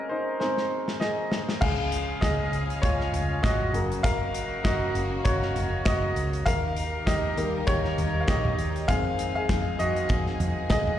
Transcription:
0.00 0.39 G#3 soft
0.00 0.39 A#3 soft
0.00 0.40 C4 soft
0.00 1.64 C#4 medium
0.00 0.11 D#4 medium
0.00 1.02 G#4 medium
0.00 0.12 A#4 medium
0.00 0.09 C5 medium
0.00 1.00 D#5 medium
0.09 0.39 D#4 medium
0.09 0.38 C5 medium
0.40 0.68 G#3 soft
0.40 0.68 A#3 soft
0.40 0.68 C4 soft
0.40 1.28 D#4 medium
0.40 1.27 C5 medium
0.40 snare soft
0.57 snare soft
0.88 snare medium
1.00 1.58 G#4 medium
1.00 1.63 D#5 medium
1.00 snare medium
1.32 snare medium
1.49 snare medium
1.61 2.12 C#2 medium
1.61 3.71 C#3 medium
1.61 2.03 C#3 medium
1.61 2.04 F3 soft
1.61 2.04 G#3 medium
1.61 3.72 C#4 medium
1.61 3.71 G#4 medium
1.61 2.19 G#4 medium
1.61 2.18 F5 loud
1.61 3.71 F5 medium
1.61 kick loud
1.61 crash medium
1.92 closed hi-hat medium
2.21 2.47 C#2 medium
2.21 2.79 G#4 medium
2.21 2.84 D#5 medium
2.21 kick loud
2.21 snare loud
2.21 closed hi-hat medium
2.52 2.77 C#2 medium
2.52 closed hi-hat medium
2.70 closed hi-hat soft
2.82 3.08 C#2 medium
2.82 3.40 F4 medium
2.82 3.45 C#5 medium
2.82 kick loud
2.82 closed hi-hat medium
3.00 snare soft
3.13 3.38 C#2 medium
3.13 closed hi-hat medium
3.13 floor tom medium
3.43 3.69 G#1 medium
3.43 4.01 F#4 medium
3.43 4.06 D#5 medium
3.43 kick loud
3.43 snare medium
3.43 closed hi-hat medium
3.61 floor tom medium
3.73 4.48 F#1 medium
3.73 4.60 C#3 medium
3.73 4.61 F#3 soft
3.73 6.44 A#3 medium
3.73 4.61 A#3 medium
3.73 6.44 C#4 medium
3.73 6.44 F#4 medium
3.73 closed hi-hat medium
3.92 closed hi-hat medium
4.03 4.61 A#4 medium
4.03 4.66 F5 loud
4.03 kick loud
4.03 closed hi-hat medium
4.34 closed hi-hat medium
4.64 4.90 F#1 medium
4.64 5.22 F#4 medium
4.64 5.21 D#5 medium
4.64 kick loud
4.64 snare loud
4.64 closed hi-hat medium
4.95 5.20 F#1 medium
4.95 closed hi-hat medium
5.24 5.50 F#1 medium
5.24 5.82 F#4 medium
5.24 5.87 C#5 medium
5.24 kick loud
5.24 closed hi-hat medium
5.42 snare soft
5.55 5.80 F#1 loud
5.55 closed hi-hat medium
5.55 floor tom medium
5.85 6.11 F#1 medium
5.85 6.43 F#4 medium
5.85 6.48 D#5 medium
5.85 kick loud
5.85 snare loud
5.85 closed hi-hat medium
6.16 6.41 C#2 medium
6.16 closed hi-hat medium
6.33 closed hi-hat soft
6.46 6.96 D#2 loud
6.46 8.86 D#3 medium
6.46 10.98 D#4 medium
6.46 8.86 G4 medium
6.46 8.86 A#4 medium
6.46 7.03 A#4 medium
6.46 7.08 F5 loud
6.46 kick loud
6.46 closed hi-hat medium
6.76 closed hi-hat medium
7.06 7.32 D#2 loud
7.06 7.64 G4 medium
7.06 7.69 D#5 medium
7.06 kick loud
7.06 snare loud
7.06 closed hi-hat medium
7.37 7.62 D#2 medium
7.37 8.84 D#3 soft
7.37 8.85 G3 soft
7.37 8.85 A#3 medium
7.37 closed hi-hat medium
7.67 7.92 D#2 loud
7.67 8.19 G4 medium
7.67 8.23 C#5 loud
7.67 kick loud
7.67 closed hi-hat medium
7.84 snare soft
7.98 8.23 D#2 medium
7.98 closed hi-hat medium
7.98 floor tom medium
8.21 8.27 F5 medium
8.28 8.53 A#1 medium
8.28 8.85 G4 medium
8.28 8.90 D#5 medium
8.28 kick loud
8.28 snare loud
8.28 closed hi-hat medium
8.45 floor tom medium
8.58 8.83 D#2 medium
8.58 closed hi-hat medium
8.76 closed hi-hat soft
8.88 9.38 F2 loud
8.88 9.75 D#3 medium
8.88 10.98 D#3 medium
8.88 9.76 G#3 medium
8.88 10.98 C4 medium
8.88 9.76 C4 medium
8.88 10.98 G#4 medium
8.88 9.33 G#4 medium
8.88 9.32 F5 loud
8.88 kick loud
8.88 closed hi-hat medium
9.19 closed hi-hat medium
9.35 9.77 G#4 medium
9.35 9.81 F5 medium
9.49 9.74 F2 loud
9.49 kick loud
9.49 snare loud
9.49 closed hi-hat medium
9.79 10.04 F2 medium
9.79 10.67 F#4 medium
9.79 10.66 D#5 medium
9.79 closed hi-hat medium
9.96 closed hi-hat soft
10.09 10.35 F2 medium
10.09 kick loud
10.09 closed hi-hat medium
10.27 snare soft
10.40 10.65 F2 medium
10.40 closed hi-hat medium
10.40 floor tom medium
10.70 10.95 C2 medium
10.70 10.98 G#4 medium
10.70 10.98 D#5 medium
10.70 kick loud
10.70 snare loud
10.70 closed hi-hat medium
10.87 floor tom medium

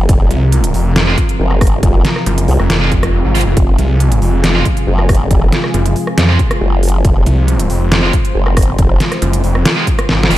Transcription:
0.00 10.38 C3 medium
0.00 10.38 F3 medium
0.00 10.38 G#3 medium
0.00 10.38 F4 medium
0.09 0.29 F1 loud
0.09 3.56 A#4 medium
0.09 kick loud
0.09 closed hi-hat medium
0.31 0.73 C2 loud
0.31 closed hi-hat medium
0.52 closed hi-hat medium
0.64 closed hi-hat medium
0.74 1.16 F1 loud
0.74 open hi-hat medium
0.96 snare loud
0.96 closed hi-hat medium
1.07 1.16 G#3 medium
1.07 1.16 C4 medium
1.07 1.16 F4 medium
1.18 kick medium
1.18 closed hi-hat medium
1.29 closed hi-hat soft
1.40 1.81 F#1 medium
1.51 cross-stick medium
1.61 kick loud
1.61 cross-stick medium
1.61 open hi-hat medium
1.67 closed hi-hat medium
1.83 2.03 F1 loud
1.83 kick loud
1.83 closed hi-hat medium
2.05 snare medium
2.05 closed hi-hat medium
2.16 cross-stick soft
2.26 2.47 F#1 medium
2.26 closed hi-hat medium
2.38 closed hi-hat medium
2.48 2.58 C2 loud
2.48 open hi-hat medium
2.60 3.23 F1 loud
2.60 cross-stick medium
2.70 snare loud
2.70 closed hi-hat medium
2.81 2.90 G#3 medium
2.81 2.90 C4 medium
2.81 2.90 F4 medium
2.92 kick medium
2.92 closed hi-hat medium
3.03 cross-stick medium
3.03 closed hi-hat soft
3.25 3.45 G#1 medium
3.35 3.41 G#3 medium
3.35 3.41 C4 medium
3.35 3.41 F4 loud
3.35 open hi-hat medium
3.41 closed hi-hat medium
3.47 3.55 F1 loud
3.57 3.77 F1 loud
3.57 7.03 G#4 medium
3.57 kick loud
3.57 closed hi-hat medium
3.79 4.20 C2 loud
3.79 closed hi-hat medium
4.00 closed hi-hat medium
4.12 closed hi-hat medium
4.22 4.64 F1 loud
4.22 open hi-hat medium
4.44 snare loud
4.44 closed hi-hat medium
4.55 4.64 G#3 medium
4.55 4.64 C4 medium
4.55 4.64 F4 loud
4.65 kick medium
4.65 closed hi-hat medium
4.77 closed hi-hat soft
4.87 5.29 F#1 loud
4.99 cross-stick medium
5.09 kick loud
5.09 cross-stick medium
5.09 open hi-hat medium
5.15 closed hi-hat medium
5.31 5.51 F1 loud
5.31 kick loud
5.31 closed hi-hat medium
5.52 snare medium
5.52 closed hi-hat medium
5.64 cross-stick medium
5.74 5.94 F#1 loud
5.74 closed hi-hat medium
5.86 closed hi-hat medium
5.96 open hi-hat medium
6.07 cross-stick medium
6.18 6.38 F2 loud
6.18 snare loud
6.18 closed hi-hat medium
6.29 6.37 G#3 medium
6.29 6.37 C4 medium
6.29 6.37 F4 medium
6.39 kick medium
6.39 closed hi-hat medium
6.51 cross-stick medium
6.51 closed hi-hat soft
6.61 7.03 F#1 medium
6.83 open hi-hat medium
6.89 closed hi-hat medium
7.05 7.25 F1 loud
7.05 10.38 C5 medium
7.05 kick loud
7.05 closed hi-hat medium
7.26 7.68 C2 loud
7.26 closed hi-hat medium
7.48 closed hi-hat medium
7.60 closed hi-hat medium
7.70 8.12 F1 medium
7.70 open hi-hat medium
7.92 snare loud
7.92 closed hi-hat medium
8.03 8.11 G#3 medium
8.03 8.11 C4 medium
8.03 8.11 F4 loud
8.13 kick medium
8.13 closed hi-hat medium
8.25 closed hi-hat soft
8.35 8.77 F#1 loud
8.46 cross-stick medium
8.57 kick loud
8.57 cross-stick medium
8.57 open hi-hat loud
8.63 closed hi-hat medium
8.79 8.99 F1 loud
8.79 kick loud
8.79 closed hi-hat medium
9.00 snare medium
9.00 closed hi-hat medium
9.12 cross-stick medium
9.12 closed hi-hat soft
9.22 9.42 F#1 loud
9.22 closed hi-hat medium
9.33 closed hi-hat medium
9.44 9.64 F1 loud
9.44 open hi-hat medium
9.55 cross-stick medium
9.65 snare loud
9.65 closed hi-hat medium
9.77 9.85 G#3 medium
9.77 9.85 C4 medium
9.77 9.85 F4 medium
9.87 kick medium
9.87 closed hi-hat medium
9.99 cross-stick medium
9.99 closed hi-hat soft
10.09 10.29 G#1 loud
10.09 snare medium
10.23 snare medium
10.30 10.38 F1 loud
10.30 10.36 G#3 medium
10.30 10.37 C4 medium
10.30 10.37 F4 loud
10.30 open hi-hat loud

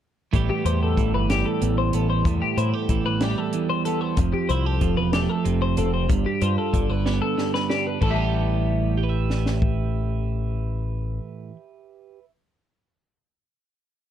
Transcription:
0.33 0.48 A1 medium
0.33 1.61 A2 medium
0.33 0.97 E3 medium
0.33 1.30 G3 soft
0.33 1.92 B3 medium
0.33 0.66 G4 medium
0.33 kick medium
0.33 closed hi-hat medium
0.50 0.66 G4 medium
0.65 0.95 E2 medium
0.65 2.22 G4 medium
0.65 0.82 C5 medium
0.65 closed hi-hat medium
0.83 1.14 A4 medium
0.97 1.12 A1 medium
0.97 2.90 E3 medium
0.97 kick medium
0.97 closed hi-hat medium
1.14 1.43 G1 medium
1.14 1.30 B4 medium
1.30 3.22 G3 medium
1.30 1.46 G4 medium
1.30 snare loud
1.30 closed hi-hat medium
1.46 1.78 A4 medium
1.61 1.91 A1 medium
1.61 2.25 E2 medium
1.61 closed hi-hat medium
1.78 1.95 C5 medium
1.93 2.23 A1 medium
1.93 3.85 B3 medium
1.93 2.09 A4 medium
1.93 closed hi-hat medium
2.10 2.26 C5 medium
2.25 2.40 E2 medium
2.25 3.54 A2 medium
2.25 kick loud
2.25 closed hi-hat medium
2.42 2.58 G4 medium
2.57 2.72 A2 medium
2.57 2.74 E4 medium
2.57 2.73 C5 medium
2.57 closed hi-hat medium
2.73 4.18 G4 soft
2.73 3.05 A4 medium
2.89 3.04 A1 medium
2.89 4.14 E3 medium
2.89 kick medium
2.89 closed hi-hat medium
3.04 3.34 A1 medium
3.04 3.22 B4 medium
3.21 4.18 G3 medium
3.21 3.38 G4 medium
3.21 snare loud
3.21 closed hi-hat medium
3.38 3.69 A4 medium
3.53 4.18 E2 medium
3.53 closed hi-hat medium
3.70 3.85 C5 medium
3.85 4.18 B3 soft
3.85 4.01 A4 medium
3.85 closed hi-hat medium
4.01 4.17 C5 medium
4.17 4.32 F1 medium
4.17 6.06 F2 medium
4.17 kick loud
4.17 closed hi-hat medium
4.33 4.49 G4 medium
4.49 4.79 C2 medium
4.49 4.66 E4 medium
4.49 4.65 C5 medium
4.49 closed hi-hat medium
4.65 6.10 G4 soft
4.65 4.97 A4 medium
4.81 4.96 F1 medium
4.81 6.06 F3 medium
4.81 kick medium
4.81 closed hi-hat soft
4.97 5.27 E1 medium
4.97 5.13 B4 medium
5.13 6.12 A3 medium
5.13 5.30 G4 medium
5.13 snare loud
5.13 closed hi-hat medium
5.30 5.61 A4 medium
5.45 5.75 F1 medium
5.45 6.05 C3 medium
5.45 closed hi-hat medium
5.62 5.78 C5 medium
5.77 6.07 F1 medium
5.77 6.06 C4 soft
5.77 5.93 A4 medium
5.77 closed hi-hat medium
5.94 6.10 C5 medium
6.09 6.24 G1 medium
6.09 7.36 G2 medium
6.09 kick loud
6.09 closed hi-hat medium
6.26 6.42 G4 medium
6.42 6.56 G2 medium
6.42 7.98 F4 medium
6.42 6.58 C5 medium
6.42 closed hi-hat medium
6.58 6.90 A4 medium
6.73 6.88 G1 medium
6.73 8.01 D3 medium
6.73 kick medium
6.73 closed hi-hat medium
6.90 7.19 G1 medium
6.90 7.05 B4 medium
7.05 7.98 B3 medium
7.05 7.21 G4 medium
7.05 snare medium
7.22 7.54 A4 medium
7.38 7.98 G2 medium
7.38 snare medium
7.54 7.70 B4 medium
7.54 snare medium
7.70 7.98 D4 medium
7.70 7.86 G4 medium
7.70 snare medium
7.87 8.02 B4 medium
8.01 11.19 A1 medium
8.01 11.51 A2 medium
8.01 8.14 A4 medium
8.01 kick medium
8.01 crash medium
8.06 11.56 E3 medium
8.11 8.97 G3 medium
8.11 11.27 E5 medium
8.15 9.03 B3 soft
8.15 11.31 A5 medium
8.21 8.98 G4 medium
8.98 12.18 G4 medium
9.04 12.25 B4 medium
9.09 12.30 E5 medium
9.30 snare medium
9.46 snare medium
9.62 kick medium

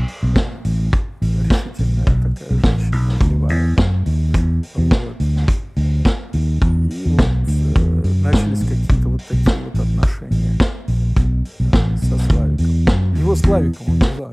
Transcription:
0.08 open hi-hat medium
0.23 0.34 B1 loud
0.36 kick loud
0.36 snare loud
0.36 closed hi-hat medium
0.65 0.89 A1 medium
0.65 open hi-hat medium
0.93 kick loud
0.93 closed hi-hat medium
1.22 1.46 A1 medium
1.22 open hi-hat medium
1.50 kick loud
1.50 snare medium
1.50 closed hi-hat medium
1.78 2.03 A#1 medium
1.78 open hi-hat medium
2.07 2.31 B1 medium
2.07 kick medium
2.07 closed hi-hat medium
2.36 open hi-hat medium
2.51 2.62 B1 loud
2.64 2.92 A1 medium
2.64 kick medium
2.64 snare medium
2.64 closed hi-hat medium
2.92 3.16 B1 medium
2.92 open hi-hat medium
3.08 snare soft
3.21 3.50 D2 medium
3.21 kick loud
3.21 closed hi-hat medium
3.49 3.74 E2 medium
3.49 open hi-hat medium
3.78 4.02 F#2 medium
3.78 kick loud
3.78 snare loud
3.78 closed hi-hat medium
4.06 4.35 D#2 medium
4.06 open hi-hat medium
4.34 4.59 E2 medium
4.34 kick medium
4.34 closed hi-hat medium
4.63 open hi-hat medium
4.78 4.89 E2 loud
4.91 kick loud
4.91 snare loud
4.91 closed hi-hat medium
5.20 5.44 D2 medium
5.20 open hi-hat medium
5.36 snare soft
5.48 kick loud
5.48 closed hi-hat medium
5.76 6.01 D2 medium
5.76 open hi-hat medium
6.05 kick medium
6.05 snare loud
6.05 closed hi-hat medium
6.33 6.58 D#2 medium
6.33 open hi-hat medium
6.61 6.86 E2 medium
6.61 kick loud
6.61 closed hi-hat medium
6.90 open hi-hat medium
7.06 7.17 E2 medium
7.19 7.43 B1 medium
7.19 kick loud
7.19 snare loud
7.19 closed hi-hat medium
7.47 7.71 D2 medium
7.47 open hi-hat medium
7.76 8.00 E2 medium
7.76 kick loud
7.76 closed hi-hat medium
8.04 8.28 F#2 medium
8.04 open hi-hat medium
8.33 8.62 G#2 medium
8.33 kick medium
8.33 snare loud
8.33 closed hi-hat medium
8.61 8.85 A#1 medium
8.61 open hi-hat medium
8.89 9.14 B1 medium
8.89 kick medium
8.89 closed hi-hat medium
9.19 open hi-hat medium
9.33 9.44 B1 loud
9.46 kick medium
9.46 snare loud
9.46 closed hi-hat soft
9.74 9.98 A1 medium
9.74 open hi-hat medium
10.03 kick loud
10.03 closed hi-hat medium
10.31 10.55 A1 medium
10.31 open hi-hat medium
10.60 kick loud
10.60 snare loud
10.60 closed hi-hat medium
10.88 11.12 A#1 medium
10.88 open hi-hat medium
11.16 11.41 B1 medium
11.16 kick loud
11.16 closed hi-hat medium
11.45 open hi-hat medium
11.60 11.71 B1 medium
11.73 11.97 A1 medium
11.73 kick loud
11.73 snare loud
11.73 closed hi-hat soft
12.02 12.26 B1 loud
12.02 open hi-hat medium
12.17 snare soft
12.30 12.54 D2 medium
12.30 kick loud
12.30 closed hi-hat medium
12.58 12.87 E2 medium
12.58 open hi-hat medium
12.87 13.16 F#2 medium
12.87 kick loud
12.87 snare loud
12.87 closed hi-hat medium
13.15 13.40 D#2 medium
13.15 open hi-hat medium
13.44 13.68 E2 medium
13.44 kick medium
13.44 closed hi-hat medium
13.73 open hi-hat medium
13.88 13.99 E2 loud
14.01 kick medium
14.01 snare medium
14.01 closed hi-hat medium

